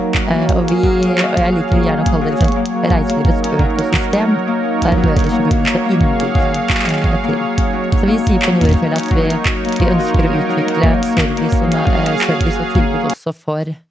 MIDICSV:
0, 0, Header, 1, 4, 480
1, 0, Start_track
1, 0, Key_signature, 6, "major"
1, 0, Tempo, 689655
1, 1541, Time_signature, 4, 2, 24, 8
1, 9143, End_track
2, 0, Start_track
2, 0, Title_t, "Analog synth pad"
2, 0, Program_c, 0, 89
2, 0, Note_on_c, 0, 54, 85
2, 0, Note_on_c, 0, 58, 78
2, 0, Note_on_c, 0, 63, 85
2, 0, Note_on_c, 0, 70, 93
2, 0, Note_on_c, 0, 73, 75
2, 299, Note_off_c, 0, 63, 0
2, 299, Note_off_c, 0, 70, 0
2, 381, Note_on_c, 0, 77, 91
2, 382, Note_on_c, 0, 68, 90
2, 1301, Note_off_c, 0, 58, 0
2, 1826, Note_on_c, 0, 70, 85
2, 2167, Note_on_c, 0, 63, 73
2, 2177, Note_off_c, 0, 68, 0
2, 2177, Note_off_c, 0, 77, 0
2, 3514, Note_on_c, 0, 58, 90
2, 4129, Note_on_c, 0, 77, 89
2, 4139, Note_off_c, 0, 63, 0
2, 4139, Note_off_c, 0, 70, 0
2, 4221, Note_on_c, 0, 68, 71
2, 5141, Note_off_c, 0, 58, 0
2, 5300, Note_on_c, 0, 63, 92
2, 5847, Note_off_c, 0, 77, 0
2, 6016, Note_off_c, 0, 68, 0
2, 6114, Note_on_c, 0, 70, 85
2, 7417, Note_on_c, 0, 58, 80
2, 7979, Note_off_c, 0, 63, 0
2, 7979, Note_off_c, 0, 70, 0
2, 8061, Note_on_c, 0, 68, 82
2, 8061, Note_on_c, 0, 77, 81
2, 8981, Note_off_c, 0, 58, 0
2, 9143, Note_off_c, 0, 54, 0
2, 9143, Note_off_c, 0, 68, 0
2, 9143, Note_off_c, 0, 73, 0
2, 9143, Note_off_c, 0, 77, 0
2, 9143, End_track
3, 0, Start_track
3, 0, Title_t, "Harp"
3, 0, Program_c, 1, 46
3, 0, Note_on_c, 1, 54, 71
3, 0, Note_on_c, 1, 58, 91
3, 0, Note_on_c, 1, 61, 73
3, 0, Note_on_c, 1, 66, 100
3, 98, Note_off_c, 1, 66, 0
3, 101, Note_on_c, 1, 66, 77
3, 232, Note_off_c, 1, 58, 0
3, 235, Note_on_c, 1, 58, 93
3, 338, Note_off_c, 1, 61, 0
3, 341, Note_on_c, 1, 61, 74
3, 472, Note_off_c, 1, 61, 0
3, 475, Note_on_c, 1, 61, 99
3, 572, Note_off_c, 1, 54, 0
3, 581, Note_on_c, 1, 54, 100
3, 707, Note_off_c, 1, 54, 0
3, 715, Note_on_c, 1, 54, 74
3, 818, Note_off_c, 1, 66, 0
3, 821, Note_on_c, 1, 66, 96
3, 947, Note_off_c, 1, 54, 0
3, 955, Note_on_c, 1, 54, 74
3, 1058, Note_off_c, 1, 66, 0
3, 1061, Note_on_c, 1, 66, 80
3, 1193, Note_off_c, 1, 58, 0
3, 1195, Note_on_c, 1, 58, 98
3, 1298, Note_off_c, 1, 61, 0
3, 1301, Note_on_c, 1, 61, 73
3, 1336, Note_off_c, 1, 54, 0
3, 1433, Note_off_c, 1, 61, 0
3, 1435, Note_on_c, 1, 61, 98
3, 1541, Note_on_c, 1, 54, 97
3, 1667, Note_off_c, 1, 54, 0
3, 1675, Note_on_c, 1, 54, 75
3, 1778, Note_off_c, 1, 58, 0
3, 1781, Note_on_c, 1, 58, 95
3, 1907, Note_off_c, 1, 54, 0
3, 1915, Note_on_c, 1, 54, 71
3, 2018, Note_off_c, 1, 66, 0
3, 2021, Note_on_c, 1, 66, 77
3, 2153, Note_off_c, 1, 58, 0
3, 2156, Note_on_c, 1, 58, 96
3, 2258, Note_off_c, 1, 61, 0
3, 2261, Note_on_c, 1, 61, 76
3, 2393, Note_off_c, 1, 61, 0
3, 2395, Note_on_c, 1, 61, 100
3, 2493, Note_off_c, 1, 54, 0
3, 2501, Note_on_c, 1, 54, 105
3, 2627, Note_off_c, 1, 54, 0
3, 2636, Note_on_c, 1, 54, 75
3, 2738, Note_off_c, 1, 66, 0
3, 2741, Note_on_c, 1, 66, 97
3, 2867, Note_off_c, 1, 54, 0
3, 2875, Note_on_c, 1, 54, 76
3, 2978, Note_off_c, 1, 66, 0
3, 2981, Note_on_c, 1, 66, 80
3, 3112, Note_off_c, 1, 58, 0
3, 3115, Note_on_c, 1, 58, 101
3, 3218, Note_off_c, 1, 61, 0
3, 3221, Note_on_c, 1, 61, 77
3, 3353, Note_off_c, 1, 61, 0
3, 3355, Note_on_c, 1, 61, 100
3, 3452, Note_off_c, 1, 54, 0
3, 3461, Note_on_c, 1, 54, 99
3, 3587, Note_off_c, 1, 54, 0
3, 3595, Note_on_c, 1, 54, 75
3, 3698, Note_off_c, 1, 58, 0
3, 3701, Note_on_c, 1, 58, 92
3, 3827, Note_off_c, 1, 54, 0
3, 3835, Note_on_c, 1, 54, 74
3, 3938, Note_off_c, 1, 66, 0
3, 3941, Note_on_c, 1, 66, 78
3, 4073, Note_off_c, 1, 58, 0
3, 4075, Note_on_c, 1, 58, 96
3, 4178, Note_off_c, 1, 61, 0
3, 4181, Note_on_c, 1, 61, 75
3, 4312, Note_off_c, 1, 61, 0
3, 4315, Note_on_c, 1, 61, 96
3, 4413, Note_off_c, 1, 54, 0
3, 4421, Note_on_c, 1, 54, 104
3, 4547, Note_off_c, 1, 54, 0
3, 4555, Note_on_c, 1, 54, 75
3, 4658, Note_off_c, 1, 66, 0
3, 4661, Note_on_c, 1, 66, 99
3, 4787, Note_off_c, 1, 54, 0
3, 4795, Note_on_c, 1, 54, 75
3, 4898, Note_off_c, 1, 66, 0
3, 4901, Note_on_c, 1, 66, 78
3, 5033, Note_off_c, 1, 58, 0
3, 5035, Note_on_c, 1, 58, 97
3, 5138, Note_off_c, 1, 61, 0
3, 5141, Note_on_c, 1, 61, 75
3, 5176, Note_off_c, 1, 54, 0
3, 5273, Note_off_c, 1, 61, 0
3, 5276, Note_on_c, 1, 61, 99
3, 5381, Note_on_c, 1, 54, 98
3, 5507, Note_off_c, 1, 54, 0
3, 5516, Note_on_c, 1, 54, 74
3, 5618, Note_off_c, 1, 58, 0
3, 5621, Note_on_c, 1, 58, 94
3, 5747, Note_off_c, 1, 54, 0
3, 5756, Note_on_c, 1, 54, 74
3, 5858, Note_off_c, 1, 66, 0
3, 5861, Note_on_c, 1, 66, 78
3, 5992, Note_off_c, 1, 58, 0
3, 5995, Note_on_c, 1, 58, 97
3, 6098, Note_off_c, 1, 61, 0
3, 6101, Note_on_c, 1, 61, 77
3, 6232, Note_off_c, 1, 61, 0
3, 6235, Note_on_c, 1, 61, 97
3, 6332, Note_off_c, 1, 54, 0
3, 6341, Note_on_c, 1, 54, 104
3, 6467, Note_off_c, 1, 54, 0
3, 6475, Note_on_c, 1, 54, 73
3, 6578, Note_off_c, 1, 66, 0
3, 6581, Note_on_c, 1, 66, 98
3, 6712, Note_off_c, 1, 58, 0
3, 6715, Note_on_c, 1, 58, 75
3, 6821, Note_on_c, 1, 53, 96
3, 6863, Note_off_c, 1, 66, 0
3, 6955, Note_on_c, 1, 66, 98
3, 7058, Note_off_c, 1, 61, 0
3, 7061, Note_on_c, 1, 61, 73
3, 7187, Note_off_c, 1, 54, 0
3, 7195, Note_on_c, 1, 54, 74
3, 7293, Note_off_c, 1, 54, 0
3, 7301, Note_on_c, 1, 54, 98
3, 7336, Note_off_c, 1, 53, 0
3, 7428, Note_off_c, 1, 54, 0
3, 7436, Note_on_c, 1, 54, 73
3, 7538, Note_off_c, 1, 58, 0
3, 7541, Note_on_c, 1, 58, 92
3, 7667, Note_off_c, 1, 54, 0
3, 7675, Note_on_c, 1, 54, 73
3, 7778, Note_off_c, 1, 66, 0
3, 7781, Note_on_c, 1, 66, 82
3, 7912, Note_off_c, 1, 58, 0
3, 7915, Note_on_c, 1, 58, 99
3, 8018, Note_off_c, 1, 61, 0
3, 8021, Note_on_c, 1, 61, 76
3, 8153, Note_off_c, 1, 61, 0
3, 8155, Note_on_c, 1, 61, 97
3, 8253, Note_off_c, 1, 54, 0
3, 8261, Note_on_c, 1, 54, 100
3, 8387, Note_off_c, 1, 54, 0
3, 8395, Note_on_c, 1, 54, 75
3, 8498, Note_off_c, 1, 66, 0
3, 8501, Note_on_c, 1, 66, 95
3, 8627, Note_off_c, 1, 54, 0
3, 8635, Note_on_c, 1, 54, 77
3, 8738, Note_off_c, 1, 66, 0
3, 8741, Note_on_c, 1, 66, 81
3, 8873, Note_off_c, 1, 58, 0
3, 8875, Note_on_c, 1, 58, 100
3, 8978, Note_off_c, 1, 61, 0
3, 8981, Note_on_c, 1, 61, 75
3, 9016, Note_off_c, 1, 54, 0
3, 9113, Note_off_c, 1, 61, 0
3, 9116, Note_on_c, 1, 61, 95
3, 9143, Note_off_c, 1, 58, 0
3, 9143, Note_off_c, 1, 61, 0
3, 9143, Note_off_c, 1, 66, 0
3, 9143, End_track
4, 0, Start_track
4, 0, Title_t, "Drums"
4, 101, Note_on_c, 9, 36, 117
4, 101, Note_on_c, 9, 39, 113
4, 171, Note_off_c, 9, 36, 0
4, 171, Note_off_c, 9, 39, 0
4, 341, Note_on_c, 9, 36, 104
4, 341, Note_on_c, 9, 42, 53
4, 411, Note_off_c, 9, 36, 0
4, 411, Note_off_c, 9, 42, 0
4, 475, Note_on_c, 9, 42, 67
4, 545, Note_off_c, 9, 42, 0
4, 581, Note_on_c, 9, 36, 106
4, 651, Note_off_c, 9, 36, 0
4, 715, Note_on_c, 9, 42, 53
4, 785, Note_off_c, 9, 42, 0
4, 821, Note_on_c, 9, 39, 108
4, 891, Note_off_c, 9, 39, 0
4, 955, Note_on_c, 9, 36, 99
4, 955, Note_on_c, 9, 42, 66
4, 1025, Note_off_c, 9, 36, 0
4, 1025, Note_off_c, 9, 42, 0
4, 1195, Note_on_c, 9, 36, 114
4, 1265, Note_off_c, 9, 36, 0
4, 1435, Note_on_c, 9, 36, 100
4, 1435, Note_on_c, 9, 42, 63
4, 1505, Note_off_c, 9, 36, 0
4, 1505, Note_off_c, 9, 42, 0
4, 1675, Note_on_c, 9, 36, 121
4, 1675, Note_on_c, 9, 42, 36
4, 1702, Note_off_c, 9, 42, 0
4, 1702, Note_on_c, 9, 42, 29
4, 1728, Note_off_c, 9, 42, 0
4, 1728, Note_on_c, 9, 42, 24
4, 1745, Note_off_c, 9, 36, 0
4, 1755, Note_off_c, 9, 42, 0
4, 1755, Note_on_c, 9, 42, 20
4, 1824, Note_off_c, 9, 42, 0
4, 1849, Note_on_c, 9, 42, 66
4, 1918, Note_off_c, 9, 42, 0
4, 2021, Note_on_c, 9, 36, 104
4, 2090, Note_off_c, 9, 36, 0
4, 2156, Note_on_c, 9, 42, 52
4, 2225, Note_off_c, 9, 42, 0
4, 2261, Note_on_c, 9, 36, 123
4, 2330, Note_off_c, 9, 36, 0
4, 2395, Note_on_c, 9, 42, 65
4, 2465, Note_off_c, 9, 42, 0
4, 2501, Note_on_c, 9, 36, 101
4, 2570, Note_off_c, 9, 36, 0
4, 2636, Note_on_c, 9, 42, 53
4, 2705, Note_off_c, 9, 42, 0
4, 2741, Note_on_c, 9, 36, 119
4, 2741, Note_on_c, 9, 39, 116
4, 2811, Note_off_c, 9, 36, 0
4, 2811, Note_off_c, 9, 39, 0
4, 2875, Note_on_c, 9, 42, 67
4, 2945, Note_off_c, 9, 42, 0
4, 3355, Note_on_c, 9, 36, 52
4, 3355, Note_on_c, 9, 42, 64
4, 3425, Note_off_c, 9, 36, 0
4, 3425, Note_off_c, 9, 42, 0
4, 3426, Note_on_c, 9, 36, 70
4, 3495, Note_off_c, 9, 36, 0
4, 3506, Note_on_c, 9, 36, 88
4, 3575, Note_off_c, 9, 36, 0
4, 3595, Note_on_c, 9, 36, 110
4, 3595, Note_on_c, 9, 42, 36
4, 3613, Note_off_c, 9, 42, 0
4, 3613, Note_on_c, 9, 42, 29
4, 3621, Note_off_c, 9, 42, 0
4, 3621, Note_on_c, 9, 42, 23
4, 3648, Note_off_c, 9, 42, 0
4, 3648, Note_on_c, 9, 42, 19
4, 3665, Note_off_c, 9, 36, 0
4, 3666, Note_off_c, 9, 42, 0
4, 3666, Note_on_c, 9, 42, 16
4, 3735, Note_off_c, 9, 42, 0
4, 3835, Note_on_c, 9, 36, 121
4, 3835, Note_on_c, 9, 42, 66
4, 3905, Note_off_c, 9, 36, 0
4, 3905, Note_off_c, 9, 42, 0
4, 3941, Note_on_c, 9, 39, 118
4, 4010, Note_off_c, 9, 39, 0
4, 4181, Note_on_c, 9, 36, 108
4, 4250, Note_off_c, 9, 36, 0
4, 4315, Note_on_c, 9, 42, 64
4, 4385, Note_off_c, 9, 42, 0
4, 4421, Note_on_c, 9, 36, 116
4, 4490, Note_off_c, 9, 36, 0
4, 4555, Note_on_c, 9, 42, 52
4, 4625, Note_off_c, 9, 42, 0
4, 4661, Note_on_c, 9, 36, 109
4, 4661, Note_on_c, 9, 39, 114
4, 4694, Note_off_c, 9, 39, 0
4, 4694, Note_on_c, 9, 39, 91
4, 4728, Note_off_c, 9, 39, 0
4, 4728, Note_on_c, 9, 39, 74
4, 4730, Note_off_c, 9, 36, 0
4, 4762, Note_off_c, 9, 39, 0
4, 4762, Note_on_c, 9, 39, 61
4, 4795, Note_off_c, 9, 39, 0
4, 4795, Note_on_c, 9, 39, 51
4, 4795, Note_on_c, 9, 42, 64
4, 4822, Note_off_c, 9, 39, 0
4, 4822, Note_on_c, 9, 39, 43
4, 4848, Note_off_c, 9, 39, 0
4, 4848, Note_on_c, 9, 39, 34
4, 4865, Note_off_c, 9, 42, 0
4, 4875, Note_off_c, 9, 39, 0
4, 4875, Note_on_c, 9, 39, 29
4, 4901, Note_on_c, 9, 36, 122
4, 4944, Note_off_c, 9, 39, 0
4, 4970, Note_off_c, 9, 36, 0
4, 5275, Note_on_c, 9, 36, 107
4, 5275, Note_on_c, 9, 42, 65
4, 5345, Note_off_c, 9, 36, 0
4, 5345, Note_off_c, 9, 42, 0
4, 5515, Note_on_c, 9, 36, 117
4, 5515, Note_on_c, 9, 42, 36
4, 5585, Note_off_c, 9, 36, 0
4, 5585, Note_off_c, 9, 42, 0
4, 5755, Note_on_c, 9, 36, 110
4, 5755, Note_on_c, 9, 42, 61
4, 5825, Note_off_c, 9, 36, 0
4, 5825, Note_off_c, 9, 42, 0
4, 5861, Note_on_c, 9, 39, 116
4, 5930, Note_off_c, 9, 39, 0
4, 5995, Note_on_c, 9, 36, 53
4, 5995, Note_on_c, 9, 42, 47
4, 6013, Note_off_c, 9, 36, 0
4, 6013, Note_on_c, 9, 36, 65
4, 6021, Note_off_c, 9, 36, 0
4, 6021, Note_on_c, 9, 36, 74
4, 6022, Note_off_c, 9, 42, 0
4, 6022, Note_on_c, 9, 42, 39
4, 6048, Note_off_c, 9, 36, 0
4, 6048, Note_off_c, 9, 42, 0
4, 6048, Note_on_c, 9, 36, 82
4, 6048, Note_on_c, 9, 42, 33
4, 6066, Note_off_c, 9, 36, 0
4, 6066, Note_on_c, 9, 36, 96
4, 6075, Note_off_c, 9, 42, 0
4, 6075, Note_on_c, 9, 42, 27
4, 6083, Note_off_c, 9, 36, 0
4, 6083, Note_on_c, 9, 36, 103
4, 6144, Note_off_c, 9, 42, 0
4, 6153, Note_off_c, 9, 36, 0
4, 6235, Note_on_c, 9, 42, 61
4, 6253, Note_off_c, 9, 42, 0
4, 6253, Note_on_c, 9, 42, 48
4, 6306, Note_off_c, 9, 42, 0
4, 6306, Note_on_c, 9, 42, 27
4, 6323, Note_off_c, 9, 42, 0
4, 6323, Note_on_c, 9, 42, 22
4, 6341, Note_on_c, 9, 36, 102
4, 6393, Note_off_c, 9, 42, 0
4, 6410, Note_off_c, 9, 36, 0
4, 6476, Note_on_c, 9, 42, 50
4, 6545, Note_off_c, 9, 42, 0
4, 6581, Note_on_c, 9, 36, 121
4, 6581, Note_on_c, 9, 39, 117
4, 6650, Note_off_c, 9, 36, 0
4, 6651, Note_off_c, 9, 39, 0
4, 6716, Note_on_c, 9, 42, 28
4, 6742, Note_off_c, 9, 42, 0
4, 6742, Note_on_c, 9, 42, 36
4, 6769, Note_off_c, 9, 42, 0
4, 6769, Note_on_c, 9, 42, 45
4, 6795, Note_off_c, 9, 42, 0
4, 6795, Note_on_c, 9, 42, 53
4, 6821, Note_on_c, 9, 36, 106
4, 6865, Note_off_c, 9, 42, 0
4, 6890, Note_off_c, 9, 36, 0
4, 7061, Note_on_c, 9, 36, 124
4, 7130, Note_off_c, 9, 36, 0
4, 7436, Note_on_c, 9, 26, 36
4, 7436, Note_on_c, 9, 42, 34
4, 7505, Note_off_c, 9, 26, 0
4, 7505, Note_off_c, 9, 42, 0
4, 7541, Note_on_c, 9, 36, 109
4, 7610, Note_off_c, 9, 36, 0
4, 7676, Note_on_c, 9, 42, 61
4, 7745, Note_off_c, 9, 42, 0
4, 7781, Note_on_c, 9, 36, 111
4, 7781, Note_on_c, 9, 39, 114
4, 7850, Note_off_c, 9, 36, 0
4, 7851, Note_off_c, 9, 39, 0
4, 7916, Note_on_c, 9, 42, 48
4, 7985, Note_off_c, 9, 42, 0
4, 8021, Note_on_c, 9, 36, 105
4, 8090, Note_off_c, 9, 36, 0
4, 8156, Note_on_c, 9, 42, 60
4, 8225, Note_off_c, 9, 42, 0
4, 8261, Note_on_c, 9, 36, 112
4, 8330, Note_off_c, 9, 36, 0
4, 8396, Note_on_c, 9, 26, 48
4, 8396, Note_on_c, 9, 42, 47
4, 8465, Note_off_c, 9, 26, 0
4, 8465, Note_off_c, 9, 42, 0
4, 8501, Note_on_c, 9, 39, 112
4, 8570, Note_off_c, 9, 39, 0
4, 8635, Note_on_c, 9, 36, 101
4, 8635, Note_on_c, 9, 42, 61
4, 8705, Note_off_c, 9, 36, 0
4, 8705, Note_off_c, 9, 42, 0
4, 8875, Note_on_c, 9, 36, 115
4, 8945, Note_off_c, 9, 36, 0
4, 9116, Note_on_c, 9, 42, 59
4, 9143, Note_off_c, 9, 42, 0
4, 9143, End_track
0, 0, End_of_file